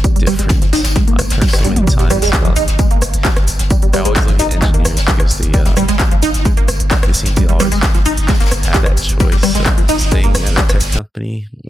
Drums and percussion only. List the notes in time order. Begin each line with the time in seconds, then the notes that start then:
0.04 kick, closed hi-hat, tambourine
0.16 closed hi-hat
0.27 cross-stick, open hi-hat, tambourine
0.39 closed hi-hat
0.49 kick, snare, closed hi-hat, tambourine
0.62 snare, closed hi-hat
0.73 snare, open hi-hat, tambourine
0.84 snare, closed hi-hat, tambourine
0.95 kick, snare, closed hi-hat, tambourine
1.08 closed hi-hat
1.19 cross-stick, open hi-hat, tambourine
1.30 snare, closed hi-hat
1.42 kick, snare, closed hi-hat, tambourine
1.48 snare, tambourine
1.53 cross-stick, snare, closed hi-hat, tambourine
1.58 snare, tambourine
1.64 open hi-hat, high tom, tambourine
1.76 closed hi-hat, mid tom
1.87 kick, closed hi-hat, tambourine, shaker
1.99 snare, closed hi-hat, shaker
2.10 cross-stick, open hi-hat, tambourine, shaker
2.22 snare, closed hi-hat, shaker
2.33 kick, snare, clap, closed hi-hat, tambourine, shaker
2.45 closed hi-hat, shaker
2.56 open hi-hat, tambourine, shaker
2.68 snare, closed hi-hat, shaker
2.79 kick, closed hi-hat, tambourine, shaker
2.91 closed hi-hat, shaker
3.01 cross-stick, open hi-hat, tambourine, shaker
3.14 closed hi-hat, shaker
3.25 kick, snare, clap, closed hi-hat, tambourine, shaker
3.36 cross-stick, snare, closed hi-hat
3.47 open hi-hat, tambourine, shaker
3.59 snare, closed hi-hat, shaker
3.71 kick, closed hi-hat, tambourine, shaker
3.82 closed hi-hat, shaker
3.93 cross-stick, open hi-hat, tambourine, shaker
4.05 closed hi-hat, shaker
4.16 kick, snare, clap, closed hi-hat, tambourine, shaker
4.28 snare, closed hi-hat, shaker
4.39 open hi-hat, tambourine, shaker
4.51 closed hi-hat, shaker
4.62 kick, clap, closed hi-hat, tambourine, shaker
4.74 closed hi-hat, shaker
4.85 cross-stick, open hi-hat, tambourine, shaker
4.97 snare, closed hi-hat, shaker
5.08 kick, snare, clap, closed hi-hat, tambourine, shaker
5.20 cross-stick, closed hi-hat, shaker
5.31 open hi-hat, tambourine, shaker
5.42 closed hi-hat, shaker
5.54 kick, closed hi-hat, tambourine, shaker
5.66 snare, closed hi-hat, shaker
5.77 cross-stick, open hi-hat, tambourine, shaker
5.88 snare, closed hi-hat, shaker
6.00 kick, snare, clap, closed hi-hat, tambourine, shaker
6.11 closed hi-hat, shaker
6.22 open hi-hat, tambourine, shaker
6.34 snare, closed hi-hat, shaker
6.45 kick, closed hi-hat, tambourine, shaker
6.57 closed hi-hat, shaker
6.68 cross-stick, open hi-hat, tambourine, shaker
6.80 closed hi-hat, shaker
6.91 kick, snare, clap, closed hi-hat, tambourine, shaker
7.03 cross-stick, snare, closed hi-hat
7.14 open hi-hat, tambourine, shaker
7.25 snare, closed hi-hat, shaker
7.36 kick, closed hi-hat, tambourine, shaker
7.49 closed hi-hat, shaker
7.60 cross-stick, open hi-hat, tambourine, shaker
7.72 closed hi-hat, shaker
7.83 kick, snare, clap, closed hi-hat, tambourine, shaker
7.95 snare, closed hi-hat, shaker
8.06 open hi-hat, shaker
8.17 closed hi-hat, shaker
8.28 kick, snare, clap, closed hi-hat, tambourine, shaker
8.34 snare, tambourine
8.40 snare, closed hi-hat, tambourine, shaker
8.46 snare, tambourine
8.51 cross-stick, open hi-hat, tambourine, shaker
8.63 snare, closed hi-hat, shaker
8.74 kick, snare, clap, closed hi-hat, tambourine, shaker
8.86 cross-stick, closed hi-hat, shaker
8.97 open hi-hat, tambourine, shaker
9.09 closed hi-hat, shaker
9.20 kick, closed hi-hat, ride, tambourine, shaker
9.32 snare, closed hi-hat, shaker
9.43 cross-stick, open hi-hat, ride, tambourine, shaker
9.55 snare, closed hi-hat, shaker
9.66 kick, snare, clap, closed hi-hat, ride, tambourine, shaker
9.78 closed hi-hat, shaker
9.88 open hi-hat, ride, tambourine, shaker
10.01 snare, closed hi-hat, shaker
10.11 kick, closed hi-hat, ride, tambourine, shaker
10.24 closed hi-hat, shaker
10.35 cross-stick, open hi-hat, ride, tambourine, shaker
10.47 closed hi-hat, shaker
10.57 kick, snare, clap, closed hi-hat, ride, tambourine, shaker
10.69 cross-stick, snare, closed hi-hat
10.80 open hi-hat, ride, tambourine, shaker
10.92 snare, closed hi-hat, shaker